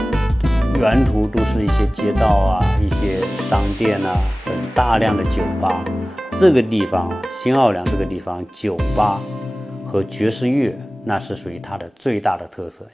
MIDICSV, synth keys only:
0, 0, Header, 1, 2, 480
1, 0, Start_track
1, 0, Key_signature, 0, "major"
1, 0, Tempo, 618557
1, 341, Time_signature, 4, 2, 24, 8
1, 9816, End_track
2, 0, Start_track
2, 0, Title_t, "Synth keys"
2, 0, Program_c, 0, 88
2, 0, Note_on_c, 0, 57, 78
2, 0, Note_on_c, 0, 59, 71
2, 0, Note_on_c, 0, 62, 76
2, 0, Note_on_c, 0, 65, 88
2, 126, Note_off_c, 0, 57, 0
2, 127, Note_off_c, 0, 59, 0
2, 128, Note_off_c, 0, 62, 0
2, 129, Note_off_c, 0, 65, 0
2, 337, Note_on_c, 0, 55, 99
2, 338, Note_on_c, 0, 59, 88
2, 340, Note_on_c, 0, 60, 88
2, 341, Note_on_c, 0, 64, 108
2, 679, Note_off_c, 0, 55, 0
2, 680, Note_off_c, 0, 59, 0
2, 681, Note_off_c, 0, 60, 0
2, 681, Note_off_c, 0, 64, 0
2, 710, Note_on_c, 0, 55, 85
2, 712, Note_on_c, 0, 59, 74
2, 714, Note_on_c, 0, 60, 73
2, 715, Note_on_c, 0, 64, 91
2, 848, Note_off_c, 0, 55, 0
2, 849, Note_off_c, 0, 59, 0
2, 849, Note_off_c, 0, 60, 0
2, 850, Note_off_c, 0, 64, 0
2, 1058, Note_on_c, 0, 55, 81
2, 1061, Note_on_c, 0, 59, 75
2, 1061, Note_on_c, 0, 60, 74
2, 1063, Note_on_c, 0, 64, 90
2, 1215, Note_off_c, 0, 55, 0
2, 1216, Note_off_c, 0, 59, 0
2, 1216, Note_off_c, 0, 60, 0
2, 1217, Note_off_c, 0, 64, 0
2, 1537, Note_on_c, 0, 55, 82
2, 1537, Note_on_c, 0, 59, 71
2, 1540, Note_on_c, 0, 60, 72
2, 1541, Note_on_c, 0, 64, 87
2, 1694, Note_off_c, 0, 55, 0
2, 1694, Note_off_c, 0, 59, 0
2, 1696, Note_off_c, 0, 60, 0
2, 1696, Note_off_c, 0, 64, 0
2, 2258, Note_on_c, 0, 48, 89
2, 2259, Note_on_c, 0, 55, 86
2, 2261, Note_on_c, 0, 59, 85
2, 2262, Note_on_c, 0, 62, 82
2, 2262, Note_on_c, 0, 64, 101
2, 2600, Note_off_c, 0, 48, 0
2, 2600, Note_off_c, 0, 55, 0
2, 2601, Note_off_c, 0, 59, 0
2, 2602, Note_off_c, 0, 62, 0
2, 2602, Note_off_c, 0, 64, 0
2, 2631, Note_on_c, 0, 48, 78
2, 2632, Note_on_c, 0, 55, 72
2, 2633, Note_on_c, 0, 59, 73
2, 2634, Note_on_c, 0, 62, 69
2, 2636, Note_on_c, 0, 64, 88
2, 2768, Note_off_c, 0, 48, 0
2, 2769, Note_off_c, 0, 55, 0
2, 2769, Note_off_c, 0, 59, 0
2, 2770, Note_off_c, 0, 62, 0
2, 2771, Note_off_c, 0, 64, 0
2, 2977, Note_on_c, 0, 48, 74
2, 2978, Note_on_c, 0, 55, 67
2, 2980, Note_on_c, 0, 59, 68
2, 2981, Note_on_c, 0, 62, 68
2, 2982, Note_on_c, 0, 64, 87
2, 3134, Note_off_c, 0, 48, 0
2, 3134, Note_off_c, 0, 55, 0
2, 3135, Note_off_c, 0, 59, 0
2, 3136, Note_off_c, 0, 62, 0
2, 3136, Note_off_c, 0, 64, 0
2, 3459, Note_on_c, 0, 48, 76
2, 3460, Note_on_c, 0, 55, 70
2, 3460, Note_on_c, 0, 59, 69
2, 3462, Note_on_c, 0, 62, 69
2, 3463, Note_on_c, 0, 64, 82
2, 3615, Note_off_c, 0, 48, 0
2, 3615, Note_off_c, 0, 59, 0
2, 3616, Note_off_c, 0, 55, 0
2, 3617, Note_off_c, 0, 62, 0
2, 3617, Note_off_c, 0, 64, 0
2, 3831, Note_on_c, 0, 55, 69
2, 3832, Note_on_c, 0, 48, 78
2, 3833, Note_on_c, 0, 59, 68
2, 3834, Note_on_c, 0, 62, 67
2, 3836, Note_on_c, 0, 64, 81
2, 3930, Note_off_c, 0, 55, 0
2, 3934, Note_off_c, 0, 64, 0
2, 3937, Note_on_c, 0, 41, 93
2, 3939, Note_on_c, 0, 55, 82
2, 3939, Note_on_c, 0, 57, 81
2, 3941, Note_on_c, 0, 60, 82
2, 3943, Note_on_c, 0, 64, 104
2, 3968, Note_off_c, 0, 48, 0
2, 3969, Note_off_c, 0, 59, 0
2, 3970, Note_off_c, 0, 62, 0
2, 4162, Note_off_c, 0, 41, 0
2, 4162, Note_off_c, 0, 55, 0
2, 4163, Note_off_c, 0, 57, 0
2, 4164, Note_off_c, 0, 60, 0
2, 4164, Note_off_c, 0, 64, 0
2, 4177, Note_on_c, 0, 41, 89
2, 4179, Note_on_c, 0, 55, 82
2, 4179, Note_on_c, 0, 57, 80
2, 4180, Note_on_c, 0, 60, 83
2, 4181, Note_on_c, 0, 64, 101
2, 4519, Note_off_c, 0, 41, 0
2, 4520, Note_off_c, 0, 55, 0
2, 4520, Note_off_c, 0, 57, 0
2, 4521, Note_off_c, 0, 60, 0
2, 4521, Note_off_c, 0, 64, 0
2, 4550, Note_on_c, 0, 41, 79
2, 4551, Note_on_c, 0, 55, 74
2, 4554, Note_on_c, 0, 57, 74
2, 4555, Note_on_c, 0, 60, 70
2, 4555, Note_on_c, 0, 64, 86
2, 4688, Note_off_c, 0, 41, 0
2, 4688, Note_off_c, 0, 55, 0
2, 4689, Note_off_c, 0, 57, 0
2, 4690, Note_off_c, 0, 60, 0
2, 4690, Note_off_c, 0, 64, 0
2, 4901, Note_on_c, 0, 41, 75
2, 4902, Note_on_c, 0, 55, 66
2, 4903, Note_on_c, 0, 57, 64
2, 4904, Note_on_c, 0, 60, 64
2, 4906, Note_on_c, 0, 64, 82
2, 5056, Note_off_c, 0, 41, 0
2, 5056, Note_off_c, 0, 55, 0
2, 5057, Note_off_c, 0, 57, 0
2, 5058, Note_off_c, 0, 60, 0
2, 5058, Note_off_c, 0, 64, 0
2, 5379, Note_on_c, 0, 41, 76
2, 5381, Note_on_c, 0, 55, 68
2, 5382, Note_on_c, 0, 57, 71
2, 5383, Note_on_c, 0, 60, 66
2, 5384, Note_on_c, 0, 64, 84
2, 5535, Note_off_c, 0, 41, 0
2, 5536, Note_off_c, 0, 55, 0
2, 5536, Note_off_c, 0, 57, 0
2, 5537, Note_off_c, 0, 60, 0
2, 5537, Note_off_c, 0, 64, 0
2, 6099, Note_on_c, 0, 48, 81
2, 6101, Note_on_c, 0, 55, 77
2, 6103, Note_on_c, 0, 59, 73
2, 6104, Note_on_c, 0, 62, 73
2, 6106, Note_on_c, 0, 64, 93
2, 6243, Note_off_c, 0, 48, 0
2, 6244, Note_off_c, 0, 55, 0
2, 6245, Note_off_c, 0, 59, 0
2, 6245, Note_off_c, 0, 62, 0
2, 6246, Note_off_c, 0, 64, 0
2, 6818, Note_on_c, 0, 48, 80
2, 6820, Note_on_c, 0, 55, 72
2, 6821, Note_on_c, 0, 47, 76
2, 6824, Note_on_c, 0, 62, 76
2, 6824, Note_on_c, 0, 64, 94
2, 9152, Note_off_c, 0, 48, 0
2, 9153, Note_off_c, 0, 55, 0
2, 9154, Note_off_c, 0, 47, 0
2, 9155, Note_off_c, 0, 62, 0
2, 9155, Note_off_c, 0, 64, 0
2, 9816, End_track
0, 0, End_of_file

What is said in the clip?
沿途都是一些街道啊，一些商店啊，很大量的酒吧。这个地方啊，新奥尔良这个地方，酒吧和爵士乐那是属于它的最大的特色。